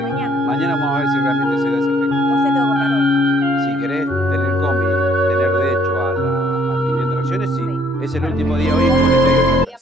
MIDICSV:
0, 0, Header, 1, 11, 480
1, 0, Start_track
1, 0, Tempo, 663717
1, 78, Time_signature, 3, 2, 24, 8
1, 3438, Tempo, 708383
1, 5838, Tempo, 677201
1, 6799, End_track
2, 0, Start_track
2, 0, Title_t, "Flute"
2, 0, Program_c, 0, 73
2, 82, Note_on_c, 0, 89, 55
2, 1486, Note_off_c, 0, 89, 0
2, 1513, Note_on_c, 0, 89, 54
2, 2453, Note_off_c, 0, 89, 0
2, 2484, Note_on_c, 0, 89, 55
2, 2947, Note_off_c, 0, 89, 0
2, 2955, Note_on_c, 0, 90, 64
2, 4361, Note_off_c, 0, 90, 0
2, 4394, Note_on_c, 0, 88, 54
2, 5592, Note_off_c, 0, 88, 0
2, 6080, Note_on_c, 0, 84, 69
2, 6799, Note_off_c, 0, 84, 0
2, 6799, End_track
3, 0, Start_track
3, 0, Title_t, "Violin section"
3, 0, Program_c, 1, 48
3, 6081, Note_on_c, 1, 84, 76
3, 6769, Note_off_c, 1, 84, 0
3, 6799, End_track
4, 0, Start_track
4, 0, Title_t, "Violin section"
4, 0, Program_c, 2, 48
4, 6070, Note_on_c, 2, 84, 82
4, 6764, Note_off_c, 2, 84, 0
4, 6799, End_track
5, 0, Start_track
5, 0, Title_t, "Cor anglais"
5, 0, Program_c, 3, 69
5, 68, Note_on_c, 3, 80, 91
5, 1040, Note_on_c, 3, 70, 92
5, 1051, Note_off_c, 3, 80, 0
5, 1513, Note_off_c, 3, 70, 0
5, 1526, Note_on_c, 3, 80, 84
5, 1993, Note_on_c, 3, 79, 89
5, 2003, Note_off_c, 3, 80, 0
5, 2472, Note_on_c, 3, 77, 74
5, 2483, Note_off_c, 3, 79, 0
5, 2710, Note_off_c, 3, 77, 0
5, 2944, Note_on_c, 3, 73, 93
5, 4356, Note_off_c, 3, 73, 0
5, 4386, Note_on_c, 3, 70, 80
5, 5336, Note_off_c, 3, 70, 0
5, 6799, End_track
6, 0, Start_track
6, 0, Title_t, "French horn section"
6, 0, Program_c, 4, 60
6, 6068, Note_on_c, 4, 72, 92
6, 6763, Note_off_c, 4, 72, 0
6, 6799, End_track
7, 0, Start_track
7, 0, Title_t, "Harp"
7, 0, Program_c, 5, 46
7, 0, Note_on_c, 5, 46, 44
7, 0, Note_on_c, 5, 61, 44
7, 0, Note_on_c, 5, 65, 39
7, 0, Note_on_c, 5, 70, 46
7, 80, Note_on_c, 5, 49, 48
7, 98, Note_off_c, 5, 46, 0
7, 99, Note_off_c, 5, 70, 0
7, 325, Note_on_c, 5, 68, 46
7, 556, Note_off_c, 5, 65, 0
7, 565, Note_on_c, 5, 65, 50
7, 799, Note_off_c, 5, 68, 0
7, 807, Note_on_c, 5, 68, 47
7, 1035, Note_off_c, 5, 65, 0
7, 1043, Note_on_c, 5, 65, 43
7, 1270, Note_off_c, 5, 68, 0
7, 1278, Note_on_c, 5, 68, 48
7, 1509, Note_off_c, 5, 49, 0
7, 1518, Note_on_c, 5, 49, 55
7, 1752, Note_off_c, 5, 65, 0
7, 1761, Note_on_c, 5, 65, 43
7, 1923, Note_off_c, 5, 61, 0
7, 2003, Note_on_c, 5, 61, 49
7, 2231, Note_off_c, 5, 68, 0
7, 2240, Note_on_c, 5, 68, 52
7, 2470, Note_off_c, 5, 65, 0
7, 2478, Note_on_c, 5, 65, 47
7, 2708, Note_off_c, 5, 68, 0
7, 2716, Note_on_c, 5, 68, 49
7, 2959, Note_on_c, 5, 42, 57
7, 2973, Note_off_c, 5, 49, 0
7, 2973, Note_off_c, 5, 68, 0
7, 2974, Note_off_c, 5, 65, 0
7, 3203, Note_on_c, 5, 70, 45
7, 3442, Note_on_c, 5, 66, 46
7, 3668, Note_off_c, 5, 70, 0
7, 3676, Note_on_c, 5, 70, 51
7, 3900, Note_off_c, 5, 66, 0
7, 3908, Note_on_c, 5, 66, 40
7, 4143, Note_off_c, 5, 70, 0
7, 4151, Note_on_c, 5, 70, 45
7, 4396, Note_on_c, 5, 48, 42
7, 4409, Note_off_c, 5, 66, 0
7, 4410, Note_off_c, 5, 42, 0
7, 4410, Note_off_c, 5, 61, 0
7, 4640, Note_on_c, 5, 67, 35
7, 4881, Note_on_c, 5, 64, 47
7, 5111, Note_off_c, 5, 67, 0
7, 5119, Note_on_c, 5, 67, 43
7, 5349, Note_off_c, 5, 64, 0
7, 5357, Note_on_c, 5, 64, 35
7, 5592, Note_off_c, 5, 67, 0
7, 5600, Note_on_c, 5, 67, 43
7, 5716, Note_on_c, 5, 41, 50
7, 5747, Note_on_c, 5, 60, 36
7, 5778, Note_on_c, 5, 53, 38
7, 5808, Note_on_c, 5, 69, 44
7, 5857, Note_off_c, 5, 64, 0
7, 5857, Note_off_c, 5, 67, 0
7, 5861, Note_off_c, 5, 48, 0
7, 5861, Note_off_c, 5, 70, 0
7, 6799, Note_off_c, 5, 41, 0
7, 6799, Note_off_c, 5, 53, 0
7, 6799, Note_off_c, 5, 60, 0
7, 6799, Note_off_c, 5, 69, 0
7, 6799, End_track
8, 0, Start_track
8, 0, Title_t, "Clarinet"
8, 0, Program_c, 6, 71
8, 78, Note_on_c, 6, 61, 58
8, 2959, Note_on_c, 6, 66, 67
8, 2970, Note_off_c, 6, 61, 0
8, 4390, Note_on_c, 6, 60, 51
8, 4400, Note_off_c, 6, 66, 0
8, 4758, Note_off_c, 6, 60, 0
8, 4873, Note_on_c, 6, 62, 55
8, 5120, Note_on_c, 6, 60, 48
8, 5130, Note_off_c, 6, 62, 0
8, 5352, Note_on_c, 6, 64, 58
8, 5362, Note_off_c, 6, 60, 0
8, 5598, Note_on_c, 6, 62, 47
8, 5608, Note_off_c, 6, 64, 0
8, 5837, Note_off_c, 6, 62, 0
8, 6078, Note_on_c, 6, 64, 81
8, 6799, Note_off_c, 6, 64, 0
8, 6799, End_track
9, 0, Start_track
9, 0, Title_t, "Cello section"
9, 0, Program_c, 7, 48
9, 6074, Note_on_c, 7, 60, 80
9, 6766, Note_off_c, 7, 60, 0
9, 6799, End_track
10, 0, Start_track
10, 0, Title_t, "Viola section"
10, 0, Program_c, 8, 48
10, 5836, Note_on_c, 8, 62, 63
10, 5838, Note_on_c, 8, 57, 59
10, 6292, Note_off_c, 8, 57, 0
10, 6316, Note_on_c, 8, 57, 62
10, 6768, Note_off_c, 8, 62, 0
10, 6786, Note_off_c, 8, 57, 0
10, 6799, End_track
11, 0, Start_track
11, 0, Title_t, "Double bass section"
11, 0, Program_c, 10, 48
11, 5837, Note_on_c, 10, 29, 66
11, 6799, Note_off_c, 10, 29, 0
11, 6799, End_track
0, 0, End_of_file